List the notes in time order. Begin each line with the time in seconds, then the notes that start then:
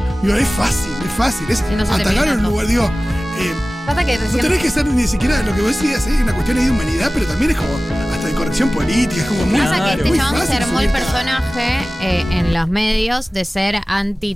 Already playing: F#3 B3 D#4 A4 B4 F#5 A5 D#6
0.10 kick, open hi-hat
0.28 G1, closed hi-hat
0.40 G#1 F#3 B3 D#4 F#4 G#4 G#5, kick, closed hi-hat
0.70 B4, kick, closed hi-hat
0.89 closed hi-hat
1.00 G#4, muted fingered electric bass stroke, snare, clap, closed hi-hat
1.18 G#1
1.30 F#4, open hi-hat
1.48 F#1 B3 D#4 F#4 G#4, kick
1.60 G#1 E3 B3 E4 G#4 D#5 G#5, closed hi-hat
1.78 E1 B3 D#4 E4 G#4
1.90 kick, closed hi-hat
2.08 G#1, kick, closed hi-hat
2.20 snare, clap, closed hi-hat
2.38 G#1, snare
2.50 kick, open hi-hat
2.68 G#1, closed hi-hat
2.76 A4
2.80 A1 E3 A3 C#4 E4 G#4 G#5 C#6, kick, closed hi-hat
3.10 C#5, kick, closed hi-hat
3.28 closed hi-hat
3.40 A4, muted fingered electric bass stroke, snare, clap, closed hi-hat
3.58 A1
3.70 open hi-hat
3.88 G#1 A3 C#4 E4 G#4 B4, kick, closed hi-hat
4.00 B1 F#3 B3 D#4 A4 B4 F#5 A5 D#6, closed hi-hat
4.18 A1
4.30 kick, closed hi-hat
4.48 B1 B3 D#4 F#4 A4, kick, closed hi-hat
4.60 snare, clap, closed hi-hat
4.78 B1, kick, snare
4.90 kick, open hi-hat
5.08 G1, closed hi-hat
5.20 G#1 F#3 B3 D#4 F#4 G#4 B4 F#5 G#5, kick, closed hi-hat
5.50 G#4, kick, closed hi-hat
5.68 closed hi-hat
5.80 muted fingered electric bass stroke, snare, clap, closed hi-hat
5.98 G#1
6.10 G#4, open hi-hat
6.28 F#1 B3 D#4 F#4 G#4, kick, closed hi-hat
6.40 G#1 E3 B3 D#4 G#4 B4 D#5, closed hi-hat
6.58 E1 B3 D#4 E4 G#4
6.70 C#5, kick, closed hi-hat
6.88 G#1, kick, closed hi-hat
7.00 B4, snare, clap, closed hi-hat
7.18 G#1, snare
7.30 kick, open hi-hat
7.49 G#1, closed hi-hat
7.60 A1 E3 A3 C#4 E4 G#4 E5 G#5 C#6, kick, snare, crash
7.89 A1 E3 A3 C#4 E4 G#4 C#5, kick, snare
8.50 B4
8.79 B1 D#3 A3 B3 D#4 F#4 A4 D#5 F#5 B5, kick, snare
9.12 B4
9.39 B1 D#3 A3 B3 D#4 F#4 A4, kick, snare, crash
9.72 A4
10.00 C#2 E3 B3 C#4 G#4 B4 E5 G#5 C#6, kick, closed hi-hat
10.30 B4, closed hi-hat
10.48 kick, closed hi-hat
10.60 C#5, snare, clap, closed hi-hat
10.78 B1
10.90 open hi-hat
11.08 B1, kick, snare
11.20 B4, closed hi-hat
11.38 C#2
11.50 B4, closed hi-hat
11.68 C#2, kick, closed hi-hat
11.80 B4, snare, clap, closed hi-hat
12.10 D#2 D#3 A3 C#4 F#4 A4 D#5 F#5, open hi-hat
12.28 D2, closed hi-hat
12.40 D#2 G#4, kick, closed hi-hat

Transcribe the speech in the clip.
Digo, es fácil, es fácil. Es Sí, no atacar un lugar. Digo, eh, Pasa que No recién. tenés que ser ni siquiera lo que vos decías, ¿eh? una cuestión ahí de humanidad, pero también es como hasta de corrección política, es como muy. Pasa que Claro. este muy chabón se fácil armó el personaje eh, en los medios de ser anti